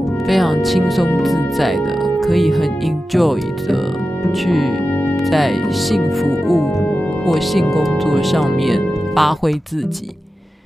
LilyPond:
<<
  \new Staff \with { instrumentName = "Trumpet section" } { \time 3/4 \key fis \major \tempo 4 = 58 ais'2 gis'8 r8 | ais'2. | bis'2. | }
  \new Staff \with { instrumentName = "French horn section" } { \time 3/4 \key fis \major fis'4 cis'8 gis'4 eis'8 | fis'2. | gis'2. | }
  \new Staff \with { instrumentName = "Euphonium" } { \time 3/4 \key fis \major ais2 r4 | r8 fis8 cis'4 ais4 | gis8 fis2~ fis8 | }
  \new Staff \with { instrumentName = "Trombone" } { \clef bass \time 3/4 \key fis \major cis2 cis8 r8 | cis2. | dis2. | }
  \new Staff \with { instrumentName = "Tuba" } { \clef bass \time 3/4 \key fis \major cis,2 cis,8 r8 | fis,,2.~ | fis,,2. | }
>>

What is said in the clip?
非常轻松自在的，可以很 enjoy 的 去在性服务或性工作上面发挥自己。